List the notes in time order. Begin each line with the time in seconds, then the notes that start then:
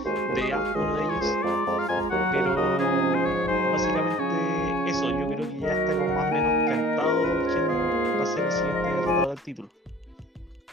0.04 D#2 G#3 F#4 C5 G#5
0.28 D#2 G#3 F#4 G#5
0.41 D#5
0.51 D#2 G#3 F#4 F5 G#5
0.74 C#2 G#3 F4 D#5 G#5
0.97 C#2 G#3 F4 G#5
1.10 C#5
1.20 C#2 G#3 F4 C5 G#5
1.43 F2 G#3 F4 D5 A#5
1.66 F2 G#3 F4 A#5
1.79 F5
1.88 F2 G#3 F4 G#5 A#5
2.11 D#2 F#3 F#4 F#5 A#5
2.33 D#2 F#3 F#4 A#5
2.46 F5
2.56 D#2 F#3 F#4 D#5 A#5
2.79 G#2 F3 C#4 G#4 G#5
3.14 C5
3.26 C#5
3.48 F#3 D#4 C5 G#5
3.85 C#5
3.95 D#5
4.19 C#3 F3 C#4 C#5 G#5
4.90 F3
5.26 G#3
5.37 A#3
5.61 D#3 F#3 F#4 A#4 D#5
5.98 F5
6.09 F#5
6.31 A#3 D#4 A#4 G#5
6.67 F5
6.78 D#5
7.00 G#2 C#4 F4 A#4
7.24 B4
7.46 C#5
7.68 B3 G#4 F5
7.91 A#3
8.14 G#3
8.37 G#2 F3 F4 A#4 D5
8.73 D#5
8.83 F5
9.05 F3 D5 G#5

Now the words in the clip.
de uno de ellos. Pero básicamente eso, yo creo que ya está como más o menos cantado quién va a ser el siguiente derrotador del título.